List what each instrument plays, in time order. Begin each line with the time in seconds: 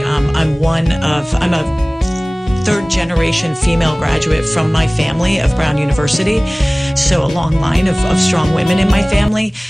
Already playing: upright bass C#3, tenor saxophone G#4
0.17 upright bass C#2, clean electric guitar B3, kick, closed hi-hat
0.40 clean electric guitar C#4, closed hi-hat
0.53 upright bass C#3
0.63 clean electric guitar C#4, kick, closed hi-hat
0.86 upright bass F#2, clean electric guitar C#4, tenor saxophone C#4, kick, closed hi-hat
1.09 tenor saxophone D#4, closed hi-hat
1.32 upright bass E2, clean electric guitar B3, tenor saxophone E4, kick, closed hi-hat
1.56 clean electric guitar C#4, closed hi-hat
1.66 upright bass C#2
1.78 clean electric guitar C#4, kick, closed hi-hat
2.01 upright bass F#3, clean electric guitar C#4, tenor saxophone F#4, kick, closed hi-hat
2.25 closed hi-hat
2.47 upright bass F#2, clean electric guitar B3, tenor saxophone F#4, kick, closed hi-hat
2.70 clean electric guitar C#4, tenor saxophone E4, snare, closed hi-hat
2.83 upright bass F#3
2.93 clean electric guitar C#4, kick, closed hi-hat
3.16 upright bass A1, clean electric guitar C#4, tenor saxophone E4, kick, closed hi-hat
3.39 tenor saxophone F#4, closed hi-hat
3.62 upright bass F#1, clean electric guitar B3, tenor saxophone A4, kick, closed hi-hat
3.85 clean electric guitar C#4, tenor saxophone A4, snare, closed hi-hat
3.98 upright bass E2
4.07 clean electric guitar C#4, tenor saxophone G#4, kick, closed hi-hat
4.31 upright bass A2, clean electric guitar C#4, kick, closed hi-hat
4.55 closed hi-hat
4.77 upright bass A1, clean electric guitar B3, tenor saxophone F#4, kick, closed hi-hat
5.00 clean electric guitar C#4, tenor saxophone E4, snare, closed hi-hat
5.12 upright bass A2
5.22 clean electric guitar C#4, kick, closed hi-hat
5.45 upright bass B1, tenor saxophone B3, clean electric guitar C#4, kick, closed hi-hat
5.69 tenor saxophone C#4, closed hi-hat
5.91 upright bass A1, clean electric guitar B3, tenor saxophone B3, kick, closed hi-hat
6.13 clean electric guitar C#4, tenor saxophone D#4, snare, closed hi-hat
6.27 upright bass F#2
6.37 clean electric guitar C#4, kick, closed hi-hat
6.59 upright bass C#2, clean electric guitar C#4, tenor saxophone C#4, kick, closed hi-hat
6.83 closed hi-hat
7.06 upright bass C#2, clean electric guitar B3, kick, closed hi-hat
7.29 clean electric guitar C#4, snare, closed hi-hat
7.41 upright bass C#2
7.52 clean electric guitar C#4, tenor saxophone E4, kick, closed hi-hat
7.75 upright bass F#2, clean electric guitar F#4, tenor saxophone F#4, kick, crash, shaker
7.98 clean electric guitar E4, kick, closed hi-hat
8.10 upright bass F#2
8.22 closed hi-hat, shaker
8.44 upright bass F#2, clean electric guitar C#4, tenor saxophone F#4, snare, closed hi-hat
8.66 clean electric guitar E4, closed hi-hat, shaker
8.79 upright bass F#2
8.89 tenor saxophone C#4, clean electric guitar F#4, kick, closed hi-hat, shaker
9.13 upright bass C#2, tenor saxophone D#4, clean electric guitar E4, kick, closed hi-hat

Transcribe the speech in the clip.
Um, I'm one of, I'm a third generation female graduate from my family of Brown University. So a long line of, of strong women in my family.